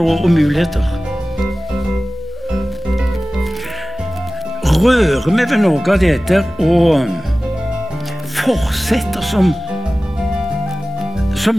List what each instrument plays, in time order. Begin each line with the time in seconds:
0.06 fingered electric bass G1, nylon-string guitar G2 F3 B3 D4, cavaquinho F4 G4 B4 D5, ocarina F5, pandeiro, tamborim, shaker, surdo
0.23 cavaquinho G4 B4 D5, ocarina D5, pandeiro, tamborim, shaker
0.39 nylon-string guitar F3 B3 D4, muted cavaquinho stroke, pandeiro
0.53 fingered electric bass G1, cavaquinho G4 B4 D5, ocarina E5, pandeiro, tamborim, shaker
0.72 fingered electric bass G1, nylon-string guitar D3, pandeiro, shaker, surdo
0.88 nylon-string guitar F3 B3 D4, cavaquinho G4 B4 D5, pandeiro, shaker
1.03 cavaquinho F4 G4 B4 D5, ocarina C5, pandeiro, tamborim, shaker
1.19 fingered electric bass B1, cavaquinho G4 B4 D5, pandeiro, shaker
1.37 fingered electric bass C2, nylon-string guitar G3 B3 C4, cavaquinho B4 C5 E5, surdo
1.56 ocarina E5
1.69 fingered electric bass C2, nylon-string guitar G3 B3 C4, cavaquinho B4 C5 E5, ocarina C5, surdo
1.84 fingered electric bass C2, nylon-string guitar G3 B3 C4, cavaquinho B4 C5 E5, ocarina B4, surdo
2.37 ocarina D5
2.41 ocarina C5
2.49 fingered electric bass C2, nylon-string guitar G3 B3 C4, cavaquinho B4 C5 E5, surdo
2.85 fingered electric bass C2, nylon-string guitar G3 B3 C4, cavaquinho B4 C5 E5, surdo
2.99 fingered electric bass C2, nylon-string guitar G3 B3 C4, tenor saxophone B4, cavaquinho B4 C5 E5, surdo
3.14 tenor saxophone A4
3.32 fingered electric bass C2, nylon-string guitar G3 B3 C4, cavaquinho B4 C5 E5, ocarina D5, surdo
3.64 tenor saxophone B4, ocarina E5
3.98 fingered electric bass F2, nylon-string guitar F3 C4 E4 A4, cavaquinho F4 A4 C5 E5, pandeiro, shaker, surdo
4.14 cavaquinho A4 C5 E5, ocarina F5, pandeiro, shaker
4.29 ocarina E5, muted cavaquinho stroke, pandeiro, tamborim
4.45 nylon-string guitar C4 E4 A4, cavaquinho A4 C5 E5, pandeiro, shaker
4.63 fingered electric bass C2, nylon-string guitar C3, ocarina C5, pandeiro, tamborim, shaker, surdo
4.79 cavaquinho A4 C5 E5, ocarina D5, pandeiro, tamborim, shaker
4.94 nylon-string guitar C4 E4 A4, cavaquinho F4 A4 C5 E5, ocarina F5, pandeiro, shaker, surdo
4.99 ocarina E5
5.10 cavaquinho A4 C5 E5, pandeiro, shaker
5.28 fingered electric bass F3, nylon-string guitar F3 C4 A4, cavaquinho F4 A4 C5 E5, ocarina F5, pandeiro, tamborim, shaker, surdo
5.46 cavaquinho A4 C5 E5, pandeiro, tamborim, shaker
5.60 muted cavaquinho stroke, pandeiro, shaker
5.75 nylon-string guitar C4 E4 A4, cavaquinho A4 C5 E5, pandeiro, tamborim, shaker
5.92 fingered electric bass D#2, nylon-string guitar C3, ocarina D5, pandeiro, shaker, surdo
6.11 cavaquinho A4 C5 E5, pandeiro, shaker
6.24 nylon-string guitar C4 E4 A4, cavaquinho F4 A4 C5, ocarina E5, pandeiro, tamborim, shaker
6.28 cavaquinho E5
6.41 cavaquinho A4 C5 E5, pandeiro, shaker
6.60 fingered electric bass D2, nylon-string guitar D3 C4 F4 A4, cavaquinho D4 A4 C5 F5, pandeiro, shaker, surdo
6.74 cavaquinho C5 F5, ocarina F5, pandeiro, shaker
6.79 cavaquinho A4
6.89 nylon-string guitar C4 F4 A4, ocarina E5, muted cavaquinho stroke, pandeiro, tamborim, shaker
7.06 cavaquinho A4 C5 F5, pandeiro, shaker
7.24 fingered electric bass A1, nylon-string guitar A2, ocarina D5, pandeiro, tamborim, shaker, surdo
7.41 nylon-string guitar C4 F4 A4, cavaquinho A4 C5 F5, ocarina C5, pandeiro, tamborim, shaker
7.54 cavaquinho D4 A4 C5, ocarina E5, pandeiro, surdo
7.58 cavaquinho F5
7.71 cavaquinho A4 C5 F5, pandeiro, shaker
7.88 fingered electric bass D3, nylon-string guitar D3 C4 F4 A4, cavaquinho D4 A4 C5 F5, ocarina D5, pandeiro, tamborim, shaker, surdo
8.06 cavaquinho A4 C5 F5, pandeiro, tamborim, shaker
8.22 nylon-string guitar C4 F4 A4, muted cavaquinho stroke, pandeiro
8.37 cavaquinho A4 C5 F5, pandeiro, tamborim, shaker
8.53 fingered electric bass D2, nylon-string guitar A2, ocarina E5, pandeiro, shaker, surdo
8.72 nylon-string guitar C4 F4 A4, cavaquinho A4 C5 F5, pandeiro, shaker
8.85 cavaquinho D4 A4 C5, ocarina F5, pandeiro, tamborim
8.89 cavaquinho F5
9.02 nylon-string guitar G3 B3 F4, cavaquinho A4 C5 F5, pandeiro, shaker
9.20 fingered electric bass D2, nylon-string guitar D3, cavaquinho F4 G4 B4 D5, pandeiro, shaker, surdo
9.36 cavaquinho G4 B4 D5, ocarina G5, pandeiro, shaker
9.50 ocarina F5, muted cavaquinho stroke, pandeiro, tamborim, shaker
9.67 nylon-string guitar G3 B3 F4, cavaquinho G4 B4 D5, pandeiro, shaker
9.84 fingered electric bass D2, nylon-string guitar D3, ocarina E5, pandeiro, tamborim, shaker, surdo
10.02 cavaquinho G4 B4 D5, pandeiro, tamborim, shaker
10.16 nylon-string guitar G3 B3 F4, cavaquinho F4 G4 B4 D5, ocarina F5, pandeiro, surdo
10.32 cavaquinho G4 B4 D5, pandeiro, shaker
10.50 fingered electric bass D3, nylon-string guitar D3 G3 B3 F4, cavaquinho F4 G4 B4 D5, pandeiro, tamborim, shaker, surdo
10.66 cavaquinho G4 B4 D5, ocarina G5, pandeiro, tamborim, shaker
10.81 ocarina F5, muted cavaquinho stroke, pandeiro, shaker
10.96 nylon-string guitar G3 B3 F4, cavaquinho G4 B4 D5, pandeiro, tamborim, shaker
11.14 fingered electric bass G2, nylon-string guitar D3, ocarina D5, pandeiro, shaker, surdo
11.32 cavaquinho G4 B4 D5, pandeiro, shaker